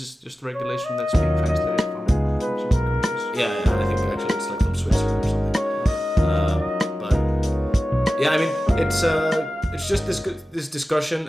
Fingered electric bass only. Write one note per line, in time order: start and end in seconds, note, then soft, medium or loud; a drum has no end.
1.15 1.56 D#2 medium
1.64 muted fingered electric bass stroke soft
2.09 2.36 C#2 medium
2.71 2.98 B1 medium
3.66 4.07 F#1 medium
4.15 muted fingered electric bass stroke soft
4.61 4.87 F1 medium
4.92 5.18 G#1 medium
5.23 5.50 G#1 medium
6.18 6.59 D#2 medium
6.66 muted fingered electric bass stroke soft
7.12 7.65 C#2 medium
7.74 muted fingered electric bass stroke soft
7.92 8.04 B1 medium
8.69 9.10 F#1 medium
9.18 muted fingered electric bass stroke soft
9.64 9.90 F1 medium
9.94 10.21 G#1 medium
10.26 10.52 F#1 medium